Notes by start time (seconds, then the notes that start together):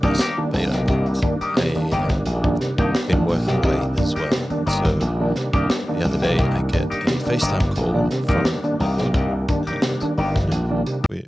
Already playing: D#3 G3 A#3 D4
0.03 C2 D#3 A#3 D4 D#4 G4, kick, closed hi-hat
0.19 A#3 D#4 G4, snare, closed hi-hat
0.37 D#3 A#3 D4
0.54 C2, muted clean electric guitar stroke, open hi-hat
0.72 B1 C3 A#3 D#4 G4, snare, closed hi-hat
0.88 C2 C3 A#3 D#4 G4, kick, closed hi-hat
1.06 A#3 D4, muted clean electric guitar stroke, closed hi-hat
1.22 D#3 A#3 D4, muted clean electric guitar stroke, kick, closed hi-hat
1.41 A#3 D#4 G4, muted slap bass stroke, closed hi-hat
1.57 C3, snare, closed hi-hat
1.75 D#3 A#3 D4, muted slap bass stroke, muted clean electric guitar stroke, closed hi-hat
1.91 G1 A#3 D#4 G4, closed hi-hat
2.09 muted clean electric guitar stroke, kick, snare, closed hi-hat
2.26 A#1, muted clean electric guitar stroke, closed hi-hat
2.44 D#3 A#3 D4, muted clean electric guitar stroke, kick
2.60 C3, snare, closed hi-hat
2.78 C2 D#3 A#3 D4 D#4 G4, kick, closed hi-hat
2.94 muted clean electric guitar stroke, snare, closed hi-hat
3.12 A1 D#3 A#3 D4, muted clean electric guitar stroke, kick, closed hi-hat
3.29 A#1, open hi-hat
3.47 B1 C3 A#3 D#4 G4, snare, closed hi-hat
3.63 C2 C3 A#3 D#4 G4, kick, closed hi-hat
3.81 A#3 D4, muted clean electric guitar stroke, closed hi-hat
3.97 D#3 A#3 D4, muted clean electric guitar stroke, kick, closed hi-hat
4.16 A#3 D#4 G4, muted slap bass stroke, closed hi-hat
4.32 C3, snare, closed hi-hat
4.50 D#3 A#3 D4, muted clean electric guitar stroke, muted slap bass stroke, closed hi-hat
4.67 G1 A#3 D4 D#4 G4, closed hi-hat
4.85 muted clean electric guitar stroke, kick, snare, closed hi-hat
5.01 A#1, muted clean electric guitar stroke, closed hi-hat
5.20 D#3 A#3 D4, muted clean electric guitar stroke
5.36 C3, snare, closed hi-hat
5.53 C2 D#3 A#3 D4 D#4 G4, kick, closed hi-hat
5.70 muted clean electric guitar stroke, snare, closed hi-hat
5.88 D#3 A#3 D4, muted clean electric guitar stroke
6.04 C2, open hi-hat
6.22 B1 C3 A#3 D#4 G4, snare, closed hi-hat
6.38 C2 C3 A#3 D#4 G4, kick, closed hi-hat
6.57 A#3 D4, muted clean electric guitar stroke
6.72 D#3 A#3 D4, muted clean electric guitar stroke, kick, closed hi-hat
6.90 A#3 D#4 G4, muted slap bass stroke, closed hi-hat
7.07 C3, snare, closed hi-hat
7.25 D#3 A#3 D4, muted clean electric guitar stroke, muted slap bass stroke, closed hi-hat
7.41 G1 A#3 D#4 G4, closed hi-hat
7.60 muted clean electric guitar stroke, kick, snare, closed hi-hat
7.76 A#1, muted clean electric guitar stroke, closed hi-hat
7.93 D#3 A#3 D4, muted clean electric guitar stroke
8.11 C3, snare, closed hi-hat
8.28 C2 D#3 A#3 D4 D#4 G4, kick, closed hi-hat
8.45 muted clean electric guitar stroke, snare, closed hi-hat
8.63 D#3 A#3 D4, muted clean electric guitar stroke, closed hi-hat
8.80 C2 A#3 D#4 G4, open hi-hat
8.98 B1 C3 A#3 D#4 G4, snare, closed hi-hat
9.14 C2 C3 A#3 D#4 G4, kick, closed hi-hat
9.33 A#3 D4, muted clean electric guitar stroke
9.48 D#3 A#3 D4, muted clean electric guitar stroke, kick, closed hi-hat
9.67 A#3 D#4 G4, muted slap bass stroke, closed hi-hat
9.82 C3, snare, closed hi-hat
10.01 D#3 A#3 D4, muted clean electric guitar stroke, muted slap bass stroke, closed hi-hat
10.18 G1 A#3 D#4 G4, open hi-hat
10.36 muted clean electric guitar stroke, kick, snare, closed hi-hat
10.51 A#1, muted clean electric guitar stroke, closed hi-hat
10.69 D#3 A#3 D4, muted clean electric guitar stroke
10.86 C3, closed hi-hat